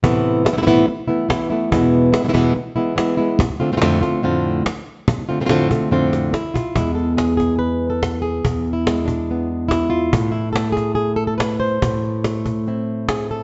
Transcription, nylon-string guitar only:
0.03 0.44 A2 medium
0.03 0.45 C3 medium
0.03 0.45 E3 medium
0.03 0.45 A3 medium
0.03 0.45 B3 medium
0.03 0.44 E4 medium
0.45 0.52 E3 soft
0.45 0.52 A3 soft
0.45 0.52 B3 soft
0.45 0.53 E4 soft
0.53 0.56 C3 soft
0.53 0.56 E3 medium
0.53 0.56 A3 soft
0.53 0.57 B3 medium
0.53 0.57 E4 medium
0.57 0.60 C3 medium
0.57 0.60 E3 medium
0.57 0.61 A3 medium
0.57 0.62 B3 medium
0.57 0.62 E4 medium
0.62 0.65 C3 medium
0.62 0.66 E3 medium
0.62 0.66 A3 medium
0.62 0.66 B3 medium
0.62 0.66 E4 medium
0.66 0.86 A2 medium
0.66 0.86 C3 medium
0.66 0.87 E3 medium
0.66 0.87 A3 medium
0.66 0.87 B3 medium
0.66 0.87 E4 medium
0.88 muted nylon-string guitar stroke medium
1.08 1.28 E3 soft
1.08 1.29 A3 soft
1.08 1.29 B3 soft
1.08 1.28 E4 medium
1.29 1.49 E3 soft
1.29 1.50 A3 soft
1.29 1.50 B3 medium
1.29 1.49 E4 medium
1.50 1.71 E3 soft
1.50 1.71 A3 soft
1.50 1.71 B3 soft
1.50 1.70 E4 medium
1.72 2.13 E2 medium
1.72 2.13 B2 medium
1.72 2.13 E3 medium
1.72 2.13 G#3 medium
1.72 2.12 B3 medium
1.72 2.11 E4 medium
2.12 2.23 E3 soft
2.12 2.24 G#3 soft
2.12 2.24 B3 medium
2.12 2.24 E4 medium
2.24 2.27 B2 medium
2.24 2.27 E3 medium
2.24 2.28 G#3 medium
2.24 2.28 B3 medium
2.24 2.28 E4 soft
2.29 2.32 B2 medium
2.29 2.32 E3 medium
2.29 2.33 G#3 medium
2.29 2.33 B3 medium
2.29 2.33 E4 medium
2.33 2.54 E2 medium
2.33 2.54 B2 medium
2.33 2.54 E3 medium
2.33 2.54 G#3 medium
2.33 2.54 B3 medium
2.33 2.55 E4 medium
2.55 muted nylon-string guitar stroke medium
2.76 2.95 E3 soft
2.76 2.96 G#3 soft
2.76 2.96 B3 soft
2.76 2.96 E4 medium
2.96 3.17 E3 medium
2.96 3.17 G#3 soft
2.96 3.17 B3 medium
2.96 3.16 E4 medium
3.17 3.39 E3 soft
3.17 3.39 G#3 soft
3.17 3.38 B3 soft
3.17 3.38 E4 medium
3.39 muted nylon-string guitar stroke medium
3.60 3.71 D3 soft
3.60 3.71 A3 soft
3.60 3.72 C4 medium
3.60 3.72 F4 medium
3.72 3.75 A2 soft
3.72 3.75 D3 medium
3.72 3.76 A3 medium
3.72 3.76 C4 soft
3.72 3.76 F4 medium
3.76 3.80 A2 medium
3.76 3.80 D3 medium
3.76 3.81 A3 medium
3.76 3.81 C4 medium
3.76 3.81 F4 medium
3.81 4.01 F2 medium
3.81 4.02 A2 medium
3.81 4.02 D3 medium
3.81 4.02 A3 medium
3.81 4.01 C4 medium
3.81 4.00 F4 medium
4.02 4.22 D3 soft
4.02 4.23 A3 soft
4.02 4.23 C4 medium
4.02 4.22 F4 medium
4.23 4.64 F2 medium
4.23 4.64 A2 medium
4.23 4.65 D3 medium
4.23 4.65 A3 medium
4.23 4.65 C4 medium
4.23 4.65 F4 medium
4.65 muted nylon-string guitar stroke medium
5.08 muted nylon-string guitar stroke medium
5.29 5.40 D3 soft
5.29 5.40 A3 soft
5.29 5.41 C4 medium
5.29 5.40 F4 soft
5.41 5.44 A2 soft
5.41 5.44 D3 soft
5.41 5.45 A3 soft
5.41 5.45 C4 soft
5.41 5.45 F4 soft
5.45 5.49 A2 medium
5.45 5.49 D3 medium
5.45 5.49 A3 medium
5.45 5.50 C4 medium
5.45 5.49 F4 medium
5.50 5.70 F2 medium
5.50 5.70 A2 medium
5.50 5.70 D3 medium
5.50 5.70 A3 medium
5.50 5.69 C4 medium
5.50 5.69 F4 medium
5.70 5.90 D3 soft
5.70 5.91 A3 soft
5.70 5.91 C4 soft
5.70 5.91 F4 soft
5.91 6.32 F2 medium
5.91 6.32 A2 medium
5.91 6.32 D3 medium
5.91 6.32 A3 medium
5.91 6.32 C4 medium
5.91 6.33 F4 medium
6.33 6.74 E4 medium
6.33 muted nylon-string guitar stroke medium
6.54 6.76 F4 medium
6.75 8.43 E2 medium
6.75 7.93 G#3 soft
6.75 8.43 B3 soft
6.75 6.95 E4 medium
6.95 7.17 A4 medium
7.17 7.36 G#4 medium
7.37 7.58 G#4 medium
7.59 7.89 B4 medium
7.90 8.22 A4 medium
8.22 8.73 G#4 medium
8.45 10.13 E2 medium
8.73 9.48 E4 medium
8.87 10.11 G#3 soft
9.05 9.89 D4 medium
9.31 10.12 B3 soft
9.69 10.12 E4 medium
9.90 10.33 F4 medium
10.14 11.81 A2 medium
10.32 10.52 E4 medium
10.53 11.79 A3 soft
10.53 10.72 A4 medium
10.72 10.94 G#4 medium
10.95 11.16 G#4 medium
11.16 11.26 A4 medium
11.27 11.37 A4 medium
11.38 11.59 B4 medium
11.60 12.86 C5 medium
11.83 13.43 A2 medium
12.25 13.43 A3 medium
12.68 13.43 C4 soft
12.68 13.43 E4 soft
13.09 13.29 G#4 medium
13.31 13.43 A4 medium

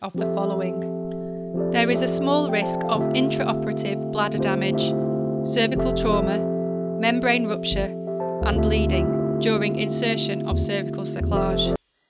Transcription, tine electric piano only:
0.14 1.15 F3 medium
0.14 1.15 C4 medium
0.14 1.16 G4 medium
0.19 1.17 A4 medium
0.19 1.18 E5 medium
1.54 1.82 F3 medium
1.54 1.83 C4 medium
1.54 1.84 G4 medium
1.59 1.85 A4 medium
1.59 1.85 D5 medium
1.89 2.64 F3 medium
1.89 2.65 C4 medium
1.89 2.65 G4 medium
1.94 2.28 A4 medium
1.94 2.29 E5 medium
2.49 2.61 G5 medium
2.62 2.83 C5 medium
2.62 2.82 A5 medium
2.84 3.17 A4 soft
2.84 3.17 F5 medium
2.95 3.94 D3 medium
2.95 3.95 A3 medium
2.95 3.95 C4 medium
2.95 3.96 F4 medium
3.00 3.97 G4 medium
3.00 3.97 E5 medium
4.34 4.62 D3 medium
4.34 4.62 A3 medium
4.34 4.63 C4 medium
4.34 4.64 F4 medium
4.39 4.64 G4 medium
4.39 4.65 C5 medium
4.68 5.43 D3 medium
4.68 5.44 A3 medium
4.68 5.44 C4 medium
4.68 4.80 E4 soft
4.73 5.45 G4 medium
4.73 5.46 E5 medium
4.79 5.48 F4 medium
5.73 6.01 F3 medium
5.73 6.02 C4 medium
5.73 6.03 G4 medium
5.78 6.03 A4 medium
5.78 6.04 E5 medium
6.08 7.08 F3 medium
6.08 7.09 C4 medium
6.08 7.09 G4 medium
6.13 7.10 A4 medium
6.13 7.11 E5 medium
8.07 8.20 G4 medium
8.07 8.20 E5 medium
8.20 8.41 C5 medium
8.20 8.40 A5 medium
8.42 8.75 A4 soft
8.42 8.75 F5 medium
8.52 8.80 D3 medium
8.52 8.81 A3 medium
8.52 8.81 C4 medium
8.52 8.82 F4 medium
8.57 8.83 G4 medium
8.57 8.83 E5 medium
8.87 9.87 D3 medium
8.87 9.88 A3 medium
8.87 9.88 C4 medium
8.87 8.98 E4 medium
8.92 9.90 G4 medium
8.92 9.90 E5 medium
8.97 9.92 F4 medium
11.31 11.59 F3 medium
11.31 11.60 C4 medium
11.31 11.61 G4 medium
11.36 11.61 A4 medium
11.36 11.62 E5 medium
11.66 11.76 F3 medium
11.66 11.76 C4 medium
11.66 11.76 G4 medium
11.70 11.76 A4 medium
11.70 11.76 D5 medium

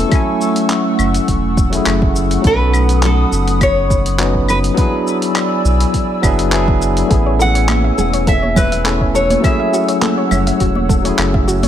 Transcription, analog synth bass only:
0.99 1.19 F#1 loud
1.28 1.79 E1 medium
1.86 2.37 F#1 medium
2.44 3.24 B1 medium
3.32 4.70 F#1 loud
5.65 5.85 B1 loud
6.23 7.03 F#1 medium
7.11 7.90 A1 loud
7.98 9.36 E1 loud
10.31 10.51 F#1 loud
10.60 11.11 E1 loud
11.18 11.68 F#1 medium

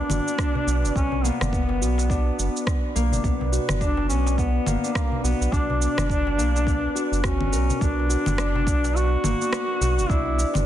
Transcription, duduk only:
0.00 0.92 D4 loud
0.95 1.25 C#4 loud
1.24 2.95 B3 medium
3.81 4.08 D4 loud
4.09 4.36 C#4 loud
4.38 4.96 B3 loud
4.94 5.23 A#3 medium
5.23 5.54 B3 loud
5.52 7.24 D4 loud
7.25 7.84 C#4 medium
7.82 8.97 D4 loud
8.96 10.11 F#4 loud
10.10 10.50 E4 loud

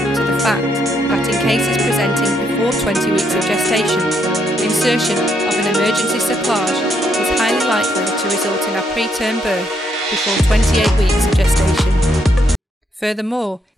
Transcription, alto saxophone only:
0.05 0.15 G#4 medium
0.16 0.49 A#4 loud
1.09 1.31 C#4 medium
1.32 1.56 F4 medium
1.55 1.89 F#4 loud
1.90 2.03 G#4 loud
2.02 2.37 A#4 loud
2.95 3.20 D#4 medium
3.18 3.43 F4 medium
3.42 3.78 F#4 loud
3.77 3.90 G#4 loud
3.89 4.23 A#4 loud
4.81 5.06 D#4 medium
5.05 5.30 F4 medium
5.28 5.64 F#4 loud
5.63 5.74 G#4 loud
5.74 6.07 A#4 loud
6.67 6.92 C#4 medium
6.90 7.15 F4 medium
7.13 7.50 F#4 loud
7.48 7.59 G#4 medium
7.60 7.93 A#4 loud

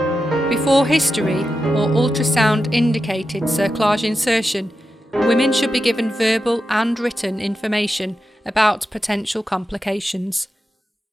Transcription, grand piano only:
0.00 0.33 C#4 medium
0.00 0.30 D#4 medium
0.00 1.22 F4 medium
0.00 1.23 G4 medium
0.00 0.31 A#4 medium
0.00 0.33 C5 medium
0.00 1.22 C#5 medium
0.00 1.22 D#5 loud
0.31 1.61 C#4 medium
0.31 1.60 A#4 loud
1.20 1.79 E3 medium
1.20 1.79 A#3 soft
1.20 1.80 D#4 medium
1.63 4.26 C#4 medium
1.63 4.25 G#4 medium
3.41 3.81 E3 soft
3.41 3.81 A#3 soft
3.41 3.82 D#4 medium
5.13 8.99 G#3 medium
5.13 9.01 C4 medium
5.18 9.04 D#4 medium
5.18 9.06 G4 medium
5.22 9.08 C5 medium

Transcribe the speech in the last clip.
Before history or ultrasound indicated cerclage insertion, women should be given verbal and written information about potential complications.